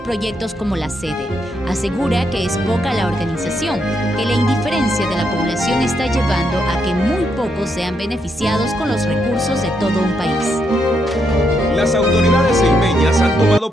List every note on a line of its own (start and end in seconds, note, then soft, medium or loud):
0.00 0.11 E4 soft
0.00 0.83 C5 soft
0.00 0.28 C6 soft
0.08 0.50 F1 soft
0.08 0.50 F2 soft
0.08 0.81 F3 soft
0.08 0.82 G#4 soft
0.08 0.83 G#4 soft
0.08 0.82 F5 medium
0.34 0.42 C4 soft
0.34 0.42 F4 soft
0.34 0.42 G#4 soft
0.34 0.42 C5 soft
0.57 0.98 C2 soft
0.57 0.99 C2 soft
0.57 0.84 D#6 soft
0.83 0.91 C4 soft
0.83 0.91 F4 soft
0.83 0.90 G#4 soft
0.83 0.90 C5 soft
0.83 1.06 F6 soft
1.06 1.15 G#1 medium
1.06 1.14 G#2 medium
1.06 1.30 G#3 medium
1.06 1.28 G#4 medium
1.06 1.54 G#4 medium
1.06 1.29 G#4 medium
1.06 1.28 F5 medium
1.06 1.14 G#5 medium
1.06 1.29 G#5 medium
1.29 1.38 F1 medium
1.29 1.37 F2 medium
1.29 1.54 F3 medium
1.29 1.55 F4 medium
1.29 1.53 F4 medium
1.29 1.53 C#5 medium
1.29 1.37 F5 medium
1.29 1.53 F5 medium
1.52 1.86 C2 medium
1.52 1.87 C2 medium
1.52 1.87 C3 medium
1.52 1.87 C4 medium
1.52 1.90 C4 medium
1.52 1.98 G4 medium
1.52 1.87 G4 medium
1.52 1.86 C5 medium
1.52 1.87 C5 medium
1.87 1.98 C#2 medium
1.87 1.93 C#3 medium
1.87 1.99 C#4 medium
1.87 1.98 C#4 medium
1.87 1.99 A#4 medium
1.87 1.99 C#5 medium
1.87 2.00 C#5 medium
1.98 2.32 F1 medium
1.98 2.32 F2 medium
1.98 2.33 F3 medium
1.98 2.33 F4 medium
1.98 2.44 G#4 medium
1.98 2.35 C5 medium
1.98 2.33 F5 medium
2.33 2.43 G2 medium
2.33 2.44 G3 medium
2.33 2.38 G4 medium
2.33 2.43 G4 medium
2.33 2.44 D#5 medium
2.33 2.43 G5 medium
2.33 2.44 G5 medium
2.44 2.67 G1 medium
2.44 2.66 G2 medium
2.44 2.67 G3 medium
2.44 2.69 G4 medium
2.44 2.67 G4 medium
2.44 2.90 A#4 medium
2.44 2.67 D#5 medium
2.44 2.53 G5 medium
2.44 2.67 G5 loud
2.67 2.90 F1 medium
2.67 2.89 F2 medium
2.67 2.78 F3 medium
2.67 2.90 F4 medium
2.67 2.89 C#5 medium
2.67 2.90 F5 medium
2.89 3.29 G#1 medium
2.89 3.29 G#2 medium
2.89 3.00 D#3 medium
2.89 3.32 G#3 medium
2.89 3.00 C4 medium
2.89 4.66 D#4 medium
2.89 3.36 G#4 medium
2.89 3.12 C5 medium
2.89 3.15 G#5 medium
2.89 2.98 C6 medium
2.89 3.12 C6 medium
3.02 3.13 G#3 medium
3.02 3.13 D#4 medium
3.13 3.24 D#3 medium
3.13 3.24 C4 medium
3.13 3.37 G#4 medium
3.13 3.36 F5 medium
3.13 3.35 G#5 medium
3.13 3.22 G#5 medium
3.24 3.35 G#3 medium
3.24 3.35 D#4 medium
3.34 3.74 G1 medium
3.34 3.74 G2 medium
3.34 3.46 G3 medium
3.34 3.80 C#4 medium
3.34 3.46 C#4 medium
3.34 3.69 D#4 medium
3.34 3.79 A#4 medium
3.34 3.71 A#4 medium
3.34 3.68 D#5 medium
3.47 3.58 A#3 medium
3.47 3.58 D#4 medium
3.58 3.69 G3 medium
3.58 3.69 C#4 medium
3.68 3.80 A#3 medium
3.68 3.79 D#4 medium
3.68 3.75 F4 medium
3.68 3.82 C#5 medium
3.68 3.80 F5 medium
3.68 3.74 F5 medium
3.80 4.20 G#1 medium
3.80 4.19 G#2 medium
3.80 3.90 G#3 medium
3.80 4.68 C4 medium
3.80 3.90 D#4 medium
3.80 4.16 G#4 medium
3.80 4.25 C5 medium
3.80 4.13 D#5 medium
3.80 4.13 G#5 loud
3.80 4.14 G#5 medium
3.91 4.02 C4 medium
3.91 4.02 G#4 medium
4.02 4.13 G#3 medium
4.02 4.13 D#4 medium
4.14 4.25 C4 medium
4.14 4.25 G#4 medium
4.14 4.25 C5 medium
4.14 4.24 G#5 medium
4.14 4.24 C6 medium
4.14 4.19 C6 medium
4.24 4.64 G#1 medium
4.24 4.64 G#2 medium
4.24 4.35 G#3 medium
4.24 4.35 D#4 medium
4.24 4.69 G#4 medium
4.24 4.35 C5 loud
4.24 4.48 G#5 loud
4.24 4.47 C6 loud
4.37 4.48 C4 medium
4.37 4.48 G#4 medium
4.47 4.58 G#3 medium
4.47 4.58 D#4 medium
4.47 4.57 G#4 medium
4.47 4.69 F5 medium
4.47 4.70 G#5 medium
4.47 4.70 G#5 loud
4.59 4.70 C4 medium
4.59 4.70 G#4 medium
4.68 5.09 G#1 medium
4.68 5.08 G#2 medium
4.68 4.80 G#3 medium
4.68 5.11 C4 medium
4.68 5.11 D#4 medium
4.68 4.80 D#4 medium
4.68 5.15 C5 loud
4.68 5.05 C5 loud
4.68 5.02 G#5 loud
4.68 5.02 C6 loud
4.68 5.03 C6 loud
4.81 4.92 C4 medium
4.81 4.92 G#4 medium
4.92 5.03 G#3 medium
4.92 5.03 D#4 medium
5.03 5.14 C4 medium
5.03 5.14 G#4 medium
5.03 5.14 D#5 medium
5.03 5.16 C6 medium
5.03 5.07 D#6 medium
5.03 5.15 D#6 loud
5.13 5.54 G#1 medium
5.13 5.53 G#2 medium
5.13 5.25 G#3 medium
5.13 5.56 C4 medium
5.13 5.58 D#4 medium
5.13 5.25 D#4 medium
5.13 5.37 C5 loud
5.13 6.52 F5 loud
5.13 5.36 G#5 medium
5.13 5.35 C6 loud
5.13 5.36 C6 loud
5.25 5.37 C4 medium
5.25 5.37 G#4 medium
5.36 5.48 G#3 medium
5.36 5.48 D#4 medium
5.36 5.59 C5 loud
5.36 5.43 G#5 medium
5.36 5.44 C6 medium
5.36 5.45 C6 loud
5.47 5.59 C4 medium
5.47 5.59 G#4 medium
5.57 5.99 F1 medium
5.57 5.99 F2 medium
5.57 5.69 G#3 medium
5.57 6.03 C4 medium
5.57 6.02 F4 medium
5.57 5.69 F4 medium
5.57 5.85 A#4 loud
5.57 5.81 G5 loud
5.57 5.80 A#5 loud
5.57 5.81 A#5 loud
5.69 5.81 C4 medium
5.69 5.81 G#4 medium
5.81 5.93 G#3 medium
5.81 5.93 F4 medium
5.81 6.05 G#4 loud
5.81 6.04 F5 medium
5.81 5.89 G#5 loud
5.81 6.05 G#5 loud
5.92 6.04 C4 medium
5.92 6.04 G#4 medium
6.03 6.45 C#2 medium
6.03 6.50 A#3 medium
6.03 6.15 C#4 medium
6.03 6.48 F4 medium
6.03 6.15 F4 medium
6.03 6.19 A#4 medium
6.03 6.15 F5 medium
6.03 6.15 A#5 medium
6.03 6.16 A#5 loud
6.15 6.27 A#3 medium
6.15 6.26 C#4 medium
6.15 6.53 C#5 medium
6.15 6.52 A#5 medium
6.15 6.50 C#6 loud
6.27 6.38 C#4 medium
6.27 6.39 F4 medium
6.39 6.50 A#3 medium
6.39 6.50 C#4 medium
6.49 6.93 C2 medium
6.49 6.96 G#3 medium
6.49 6.93 C4 medium
6.49 6.96 G#4 medium
6.49 6.93 G#4 medium
6.49 6.76 C5 loud
6.49 6.98 D#5 medium
6.49 6.73 G#5 medium
6.49 6.72 C6 medium
6.49 6.73 C6 loud
6.72 7.00 G#4 medium
6.72 6.80 F5 medium
6.72 6.95 G#5 medium
6.72 6.97 G#5 medium
6.94 7.44 C#2 medium
6.94 7.42 A#3 medium
6.94 7.43 A#3 medium
6.94 7.21 D#4 medium
6.94 7.43 F4 medium
6.94 7.20 F4 medium
6.94 7.21 C5 medium
6.94 7.19 D#5 medium
6.94 7.20 D#5 loud
6.94 7.29 F5 medium
7.20 7.48 C#4 medium
7.20 7.28 G4 medium
7.20 7.46 A#4 medium
7.20 7.43 C#5 medium
7.20 7.45 C#5 medium
7.43 8.18 D#2 medium
7.43 8.19 D#2 medium
7.43 7.91 A#3 medium
7.43 7.92 A#3 medium
7.43 8.18 A#3 medium
7.43 8.17 D#4 medium
7.43 7.92 G#4 medium
7.43 8.17 A#4 medium
7.43 8.16 A#4 medium
7.43 8.15 D#5 medium
7.92 8.03 A#3 medium
7.92 8.20 A#3 medium
7.92 8.16 G4 medium
7.92 8.20 G4 medium
8.39 8.82 G#1 medium
8.39 8.81 G#2 medium
8.39 9.34 G#3 medium
8.39 8.49 C4 medium
8.39 8.49 D#4 medium
8.39 8.83 G#4 medium
8.39 8.62 C5 medium
8.39 9.33 D#5 medium
8.39 9.34 G#5 medium
8.39 8.65 C6 loud
8.39 8.63 C6 loud
8.64 8.72 C4 medium
8.64 8.72 D#4 medium
8.64 8.87 G#4 medium
8.64 8.88 G#5 medium
8.64 8.88 G#5 loud
8.86 9.28 G#1 medium
8.86 9.27 G#2 medium
8.86 8.95 C4 medium
8.86 9.21 D#4 medium
8.86 8.95 D#4 medium
8.86 9.76 C5 loud
8.86 9.20 D#5 medium
8.86 9.22 D#5 loud
9.10 9.18 C4 medium
9.10 9.18 D#4 medium
9.21 9.26 F4 medium
9.21 9.26 F5 medium
9.32 9.73 G1 medium
9.32 9.73 G2 medium
9.32 9.80 A#3 medium
9.32 9.40 C#4 medium
9.32 9.41 D#4 medium
9.32 9.66 G4 medium
9.32 9.76 C#5 medium
9.32 11.15 D#5 medium
9.32 9.68 G5 medium
9.32 9.66 G5 loud
9.56 9.64 C#4 medium
9.56 9.64 D#4 medium
9.66 9.76 A#4 medium
9.66 9.76 A#5 medium
9.66 9.77 A#5 medium
9.76 10.18 G#1 medium
9.76 10.18 G#2 medium
9.76 10.22 G#3 medium
9.76 9.87 C4 medium
9.76 10.22 D#4 medium
9.76 9.87 D#4 medium
9.76 10.00 A#4 loud
9.76 10.24 C5 medium
9.76 9.83 A#5 loud
9.76 10.01 A#5 loud
10.00 10.09 C4 medium
10.00 10.09 D#4 medium
10.00 10.09 G#4 medium
10.00 10.23 G#5 medium
10.00 10.07 G#5 medium
10.22 10.63 D#2 medium
10.22 11.15 A#3 medium
10.22 10.32 A#3 medium
10.22 10.31 D#4 medium
10.22 11.13 G4 loud
10.22 10.46 G4 loud
10.22 12.04 A#4 medium
10.22 10.47 G5 loud
10.22 10.46 G5 loud
10.45 10.55 A#3 medium
10.45 10.68 D#4 loud
10.45 10.55 D#4 medium
10.45 10.53 D#5 medium
10.45 10.67 D#5 medium
10.67 11.09 D#2 medium
10.67 10.77 A#3 medium
10.67 11.01 C4 medium
10.67 10.77 D#4 medium
10.67 11.01 C5 loud
10.67 11.02 C5 loud
10.92 11.00 A#3 medium
10.92 11.00 D#4 medium
11.02 11.06 C#4 medium
11.02 11.08 C#5 medium
11.02 11.14 C#5 medium
11.13 11.53 D2 medium
11.13 11.53 D2 loud
11.13 11.61 G#3 medium
11.13 11.22 A#3 medium
11.13 11.47 D4 loud
11.13 11.23 G#4 medium
11.13 11.58 A#4 loud
11.13 11.46 D5 loud
11.13 11.48 D5 loud
11.13 11.60 F5 medium
11.37 11.45 A#3 medium
11.37 11.45 G#4 medium
11.47 11.56 F4 medium
11.47 11.57 F5 medium
11.47 11.57 F5 loud
11.57 11.98 D#2 loud
11.57 11.98 D#2 medium
11.57 12.05 G3 medium
11.57 11.67 A#3 medium
11.57 11.65 F4 loud
11.57 11.67 G4 medium
11.57 12.49 C5 loud
11.57 12.02 D#5 medium
11.57 11.64 F5 loud
11.57 11.67 F5 loud
11.80 11.89 A#3 medium
11.80 11.88 D#4 medium
11.80 11.89 G4 medium
11.80 11.86 D#5 medium
11.80 11.88 D#5 medium
12.02 12.43 F1 loud
12.02 12.43 F2 loud
12.02 12.93 F3 medium
12.02 12.12 G#3 medium
12.02 12.12 F4 medium
12.02 12.50 G#4 loud
12.02 12.47 C5 loud
12.02 12.10 D#5 loud
12.02 12.09 D#6 loud
12.02 12.26 D#6 loud
12.25 12.34 G#3 medium
12.25 12.34 F4 medium
12.25 12.33 C5 loud
12.25 12.48 C6 loud
12.25 12.50 C6 loud
12.48 12.88 A#1 loud
12.48 12.88 A#2 loud
12.48 12.56 C#4 medium
12.48 12.56 F4 medium
12.48 12.93 F4 loud
12.48 12.81 G4 loud
12.48 12.93 A#4 loud
12.48 12.96 C#5 loud
12.48 12.82 G5 loud
12.48 12.84 G5 loud
12.71 12.79 C#4 medium
12.71 12.79 F4 medium
12.82 12.94 G#4 loud
12.82 12.93 G#5 loud
12.82 12.94 G#5 loud
12.92 13.33 D#2 loud
12.92 13.58 D#3 loud
12.92 13.02 A#3 medium
12.92 13.40 G4 medium
12.92 13.02 G4 medium
12.92 13.40 G4 loud
12.92 13.16 A#4 loud
12.92 13.38 A#4 loud
12.92 13.00 A#5 loud
12.92 13.18 A#5 loud
13.15 13.24 A#3 medium
13.15 13.24 G4 medium
13.15 13.39 G4 loud
13.15 13.38 G5 loud
13.15 13.39 G5 loud
13.38 13.58 G#1 loud
13.38 13.58 G#2 loud
13.38 13.48 C4 medium
13.38 13.58 D#4 loud
13.38 13.58 G#4 medium
13.38 13.48 G#4 medium
13.38 13.58 G#4 loud
13.38 13.58 C5 medium
13.38 13.58 D#5 loud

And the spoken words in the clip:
proyectos como la sede. Asegura que es poca la organización, que la indiferencia de la población está llevando a que muy pocos sean beneficiados con los recursos de todo un país. Las autoridades ceibeñas han tomado